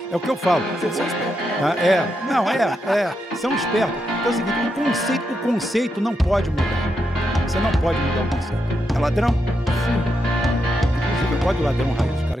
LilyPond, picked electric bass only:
\new Staff \with { instrumentName = "Picked electric bass" } { \clef bass \time 4/4 \key bes \mixolydian \tempo 4 = 78 r1 | r1 | f,,8 f,,8 f,,8 f,,8 f,,4 a,,8 bes,,8 | bes,,8 bes,,8 bes,,8 bes,,8 bes,,8 bes,,8 bes,,8 ees,8 | }